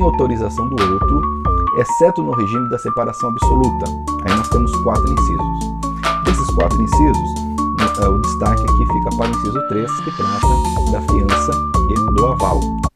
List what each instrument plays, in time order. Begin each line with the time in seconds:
Already playing: 808-style bass D2, celesta A#5
0.14 celesta A5
0.57 celesta C#6
0.79 celesta D6, clap
1.01 808-style bass D2, celesta D6, kick
1.23 celesta C#6
1.45 808-style bass F2, celesta D6, kick
1.67 celesta C#6
1.89 celesta A#5
2.33 celesta D6
2.55 celesta E6
2.88 celesta D6
3.20 celesta D6
3.42 808-style bass D2, synth pluck D3, celesta A#5, kick, closed hi-hat
3.64 synth pluck F3, celesta A5, closed hi-hat
3.86 synth pluck A3, closed hi-hat
4.07 synth pluck D4, celesta C#6, closed hi-hat
4.30 synth pluck D5, celesta D6, clap, closed hi-hat
4.37 closed hi-hat
4.44 closed hi-hat
4.51 808-style bass D2, synth pluck D3, celesta D6, kick, closed hi-hat
4.73 synth pluck F3, celesta C#6, closed hi-hat
4.95 808-style bass D2, synth pluck A3, celesta D6, kick, closed hi-hat
5.07 closed hi-hat
5.17 808-style bass A1, synth pluck C#3, celesta C#6, kick, closed hi-hat
5.39 808-style bass A1, synth pluck E3, celesta A5
5.61 synth pluck A3, closed hi-hat
5.83 synth pluck C#4, celesta C#6, closed hi-hat
6.04 synth pluck E5, celesta D6, clap, closed hi-hat
6.26 808-style bass A1, synth pluck C#3, kick, cross-stick, clap, closed hi-hat
6.38 celesta C#6
6.49 808-style bass G1, synth pluck E3, kick, closed hi-hat
6.60 cross-stick
6.70 808-style bass A1, synth pluck A3, celesta C#6, kick, closed hi-hat
6.92 808-style bass D2, synth pluck D3, celesta A#5, kick, closed hi-hat
7.14 synth pluck F3, celesta A5, closed hi-hat
7.36 synth pluck A3, closed hi-hat
7.58 synth pluck D4, celesta C#6, closed hi-hat
7.80 synth pluck D5, celesta D6, clap, closed hi-hat
7.87 closed hi-hat
7.95 closed hi-hat
8.01 808-style bass D2, synth pluck D3, celesta D6, kick, closed hi-hat
8.24 synth pluck F3, celesta C#6, closed hi-hat
8.46 808-style bass A2, synth pluck A3, celesta D6, kick, closed hi-hat
8.57 closed hi-hat
8.68 808-style bass A#1, synth pluck D3, celesta C#6, kick, closed hi-hat
8.89 808-style bass A#1, synth pluck F3, celesta A#5
9.11 synth pluck A#3, closed hi-hat
9.23 clap
9.33 synth pluck D4, celesta D6, closed hi-hat, open hi-hat
9.45 closed hi-hat
9.55 synth pluck D5, celesta E6, reverse cymbal
9.77 synth pluck D3
9.89 celesta D6
9.99 synth pluck F3
10.21 synth pluck A#3, celesta D6
10.43 808-style bass D2, synth pluck D3, celesta A#5, kick, closed hi-hat, crash
10.64 synth pluck F3, celesta A5, open hi-hat
10.76 808-style bass D2, kick
10.87 synth pluck A3, closed hi-hat
11.08 808-style bass D2, synth pluck D4, celesta C#6, kick, closed hi-hat
11.30 synth pluck D5, celesta D6, clap, closed hi-hat
11.52 synth pluck D3, celesta D6, closed hi-hat
11.74 808-style bass D2, synth pluck F3, celesta C#6, kick, closed hi-hat
11.96 808-style bass A2, synth pluck A3, celesta D6, closed hi-hat
12.08 808-style bass A1, kick
12.18 synth pluck C#3, celesta C#6, closed hi-hat
12.29 808-style bass A#1
12.40 808-style bass A1, synth pluck E3, celesta A5, open hi-hat
12.51 808-style bass A1, kick
12.62 synth pluck A3, closed hi-hat
12.83 808-style bass A2, synth pluck C#4, celesta C#6, kick, closed hi-hat